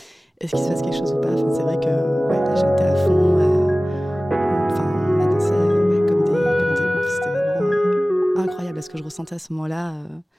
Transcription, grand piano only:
0.53 2.26 B3 medium
0.53 2.26 C#4 medium
0.53 2.26 E4 medium
0.53 2.26 G#4 medium
2.29 4.27 G#3 medium
2.29 4.27 C#4 medium
2.29 4.28 F#4 medium
2.29 4.28 G#4 medium
4.31 6.29 B3 medium
4.31 6.29 E4 medium
4.31 6.29 F#4 medium
4.31 6.29 G#4 medium

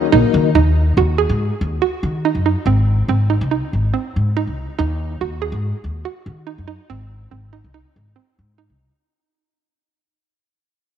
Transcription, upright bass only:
0.13 0.22 A#1 medium
0.34 0.53 D#3 medium
0.55 0.92 D#2 medium
0.97 1.25 D#2 medium
1.29 1.48 G#2 medium
1.61 1.80 D#2 medium
2.03 2.31 D#3 medium
2.35 2.53 F#2 medium
2.66 3.03 G#1 medium
3.08 3.37 G#1 medium
3.41 3.59 C2 medium
3.73 3.91 G#1 medium
4.16 4.44 G#2 medium
4.47 4.65 C2 medium
4.79 5.16 D#2 medium
5.21 5.49 D#2 medium
5.52 5.71 G#2 medium
5.84 6.03 D#2 medium
6.26 6.54 D#3 medium
6.58 6.77 F#2 medium
6.90 7.27 G#1 medium
7.31 7.60 G#1 medium
7.64 7.83 C2 medium
7.96 8.14 G#1 medium
8.39 8.66 G#2 medium
8.70 8.88 C2 medium

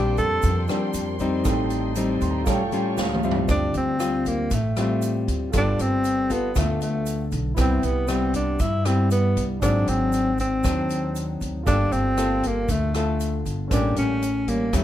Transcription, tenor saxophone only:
0.00 0.18 G4 medium
0.18 0.65 A4 loud
3.51 3.74 D4 loud
3.77 4.29 C4 medium
4.28 4.55 A#3 medium
4.54 4.78 A3 medium
4.79 5.25 A3 medium
5.57 5.83 D4 loud
5.82 6.34 C4 loud
6.33 6.57 B3 medium
6.58 6.80 A3 medium
6.83 7.29 A3 medium
7.59 7.86 C4 medium
7.85 8.10 B3 medium
8.09 8.34 C4 medium
8.36 8.62 D4 medium
8.61 8.88 E4 medium
8.86 9.11 C4 medium
9.11 9.47 B3 medium
9.62 9.90 D4 medium
9.89 10.39 C4 medium
10.40 11.38 C4 medium
11.67 11.94 D4 loud
11.92 12.49 C4 loud
12.47 12.73 A#3 medium
12.71 12.95 A3 medium
12.96 13.43 A3 medium
13.72 13.95 D4 medium
13.98 14.51 C#4 medium
14.49 14.78 A#3 medium
14.76 14.84 A3 medium

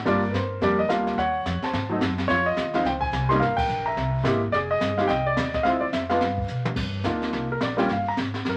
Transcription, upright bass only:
0.06 0.32 G1 medium
0.33 0.60 G2 medium
0.61 0.88 F2 medium
0.89 1.16 D2 medium
1.17 1.44 D#2 medium
1.46 1.61 F2 medium
1.74 2.00 G#2 medium
2.01 2.28 F#2 medium
2.30 2.56 F2 medium
2.56 2.84 D#2 medium
2.84 3.11 C#2 medium
3.12 3.40 C2 medium
3.40 3.67 G1 medium
3.68 3.96 A#1 medium
3.96 4.23 C2 medium
4.23 4.51 G#1 medium
4.52 4.80 F1 medium
4.80 5.08 G1 medium
5.09 5.36 C2 medium
5.37 5.64 D#2 medium
5.64 5.92 D2 medium
5.92 6.20 F2 medium
6.21 6.48 G2 medium
6.49 6.75 B2 medium
6.76 7.03 G2 medium
7.05 7.32 D2 medium
7.33 7.60 C2 medium
7.61 7.88 A#1 medium
7.89 8.16 G1 medium
8.17 8.44 G#1 medium
8.46 8.56 F#1 medium

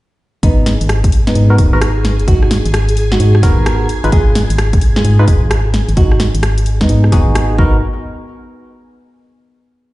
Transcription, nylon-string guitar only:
0.43 0.72 B3 medium
0.43 0.72 D#4 medium
1.27 2.21 B3 medium
1.27 2.21 D#4 medium
2.28 2.57 D#4 medium
2.28 2.57 F#4 loud
3.12 4.06 D#4 medium
3.12 4.06 F#4 medium
4.12 4.41 F4 medium
4.12 4.41 G#4 loud
4.96 5.90 F4 medium
4.96 5.90 G#4 loud
5.97 6.26 D#4 medium
5.97 6.26 F#4 loud
6.81 7.58 B3 medium
6.81 7.57 D#4 medium
7.59 7.77 D#4 medium

